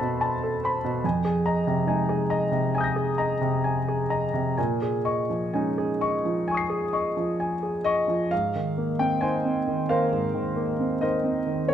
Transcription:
Already playing: A3 C4 A4 C5 A5 B5 C6 E6 B6
0.00 B2
0.21 A5
0.43 A4
0.64 C5 B5
0.84 B2
1.04 F2 G#5
1.25 G#4
1.46 D#5 A#5
1.67 C3
1.87 G#3 D#4 G#5
2.09 G#4
2.30 D#5 A#5
2.52 C3
2.75 G#5 D#6
2.81 G6 A#6
2.96 G#4
3.18 D#5 A#5
3.41 C3
3.64 G#5
3.88 G#4
4.10 D#5 A#5
4.34 C3
4.57 A#2 G#5
4.82 G#4
5.05 D#5 C#6
5.30 F3
5.54 G#3 C#4 D#4 G#5
5.78 G#4
6.01 D#5 C#6
6.25 F3
6.48 G#5 C#6
6.54 D#6 C7
6.70 G#4
6.93 D#5 C#6
7.17 F3
7.40 G#5
7.63 G#4
7.84 D#5 C#6
8.08 F3
8.31 G#2 F5
8.55 D#3
8.78 A#3
8.99 C4 G5
9.21 D#4 C5 D#5 G#5
9.45 C4
9.67 D#3
9.89 A#3 A#4 C5 F5
10.12 G#2
10.34 D#3
10.56 A#3
10.80 C4
11.01 D#4 A#4 C5 D#5
11.24 C4
11.46 D#3
11.68 A#3 C#5

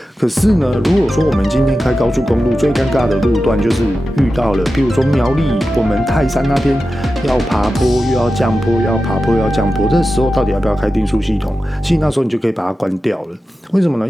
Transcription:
0.37 G1 A#2 D3 G3 D4 G4, kick
0.49 A#3
0.61 D4
0.73 G4
0.85 G5, kick, snare
0.97 A#5
1.09 G1 C5 D6
1.21 G6
1.32 D5 D6, kick
1.44 A#5
1.56 G1
1.68 G4
1.80 G1 D4 E5, kick, snare
1.92 A#3
2.04 F1 G3
2.16 A#3
2.28 G1 G3 F4 D5, kick
2.40 A#3
2.51 D4
2.63 G4
2.69 F5
2.75 E5 G5, kick, snare
2.87 A#5
2.99 G1 D5 D6
3.11 G6
3.23 A#4 D6, kick
3.35 A#5
3.47 G1
3.59 G4
3.70 G1 D4, kick, snare
3.83 A#3
3.94 F1 G3
4.06 A#3
4.18 G1 C3 E3 G3 E4 G4, kick
4.30 C4
4.42 E4
4.54 G4
4.66 G5, kick, snare
4.78 C6
4.90 G1 C5 E6
5.02 G6
5.13 D5 E6, kick
5.25 C6
5.37 G1
5.49 G4
5.61 G1 E4 E5, kick, snare
5.73 C4
5.85 G1 G3 F5
5.97 C4
6.09 F1 G3 A3 F4, kick
6.21 C4
6.33 F4
6.44 G4
6.56 A4, kick, snare
6.68 C5
6.80 F1 F5
6.92 G5
7.04 F5, kick, snare
7.16 C5, snare
7.28 F1, snare
7.40 G4, snare
7.51 F1 F4, kick, snare
7.63 C4, snare
7.69 G3 A#3
7.75 G1 D3 G3 A#3 D4 G4 A#4 G5, kick, crash
7.81 G4

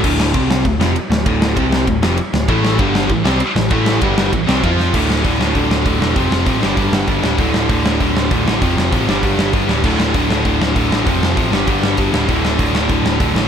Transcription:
0.03 D1 D2 A2 D3, kick, crash
0.20 snare
0.34 C2 C3 G3 C4, kick, ride
0.51 snare
0.65 D1 D2 A2, kick, ride
0.79 F1 F2 C3 F3, snare
0.96 ride
1.10 D1 D2 A2, snare
1.26 D1 D2 A2 D3, kick, ride
1.42 snare
1.56 C2 C3 G3 C4, kick, ride
1.72 snare
1.87 D1 D2 A2, kick, ride
2.02 F1 F2 C3 F3, snare
2.17 ride
2.33 D1 D2 A2, snare
2.48 A1 A2 E3 A3, kick, ride
2.65 snare
2.78 G1 G2 D3 G3, kick, ride
2.95 snare
3.09 A1 A2 E3, kick, ride
3.24 C2 C3 G3 C4, snare
3.40 ride
3.55 A1 A2 E3, snare
3.70 A1 A2 E3 A3, kick, ride
3.86 snare
4.01 G1 G2 D3 G3, kick, ride
4.18 snare
4.32 A1 A2 E3, kick, ride
4.47 C2 C3 G3 C4, snare
4.62 F2 F3 C4 F4, kick, ride
4.80 snare
4.92 D1 D2 A2 D3, kick, crash
5.09 D1, snare
5.23 D1 D2 A2 D3, kick, open hi-hat
5.39 D1 D2 A2 D3, snare
5.54 D1 D2 A2 D3, kick, open hi-hat
5.71 D1, snare
5.84 D1 D2 A2 D3, kick, open hi-hat
5.99 E1 D2 A2 D3, snare
6.14 F1 F2 C3 F3, kick, open hi-hat
6.31 F1, snare
6.46 A1 F2 C3 F3, kick, open hi-hat
6.61 G1 G2 D3 G3, snare
6.76 G1 G2 D3 G3, kick, open hi-hat
6.93 G1, snare
7.07 G1 G2 D3 G3, kick, open hi-hat
7.22 D1 G2 D3 G3, snare
7.38 D1 D2 A2 D3, kick, open hi-hat
7.54 D1, snare
7.69 D1 D2 A2 D3, kick, open hi-hat
7.84 D1 D2 A2 D3, snare
8.00 D1 D2 A2 D3, kick, open hi-hat
8.15 D1, snare
8.31 D1 D2 A2 D3, kick, open hi-hat
8.46 A1 D2 A2 D3, snare
8.61 F1 F2 C3 F3, kick, open hi-hat
8.77 F1, snare
8.91 A1 F2 C3 F3, kick, open hi-hat
9.07 G1 G2 D3 G3, snare
9.23 G1 G2 D3 G3, kick, open hi-hat
9.39 G1, snare
9.53 G1 G2 D3 G3, kick, open hi-hat
9.68 D1 G2 D3 G3, snare
9.83 D1 D2 A2 D3, kick, crash
9.99 D1, snare
10.14 D1 D2 A2 D3, kick, open hi-hat
10.29 D1 D2 A2 D3, snare
10.44 D1 D2 A2 D3, kick, open hi-hat
10.61 D1, snare
10.76 D1 D2 A2 D3, kick, open hi-hat
10.91 A1 D2 A2 D3, snare
11.05 F1 F2 C3 F3, kick, open hi-hat
11.22 F1, snare
11.36 A1 F2 C3 F3, kick, open hi-hat
11.51 G1 G2 D3 G3, snare
11.66 G1 G2 D3 G3, kick, open hi-hat
11.83 G1, snare
11.97 G1 G2 D3 G3, kick, open hi-hat
12.12 D1 G2 D3 G3, snare
12.27 D1 D2 A2 D3, kick, open hi-hat
12.42 D1, snare
12.57 D1 D2 A2 D3, kick, open hi-hat
12.73 D1 D2 A2 D3, snare
12.88 D1 D2 A2 D3, kick, open hi-hat
13.04 D1, snare
13.18 D1 D2 A2 D3, kick, open hi-hat
13.34 A1 D2 A2 D3, snare

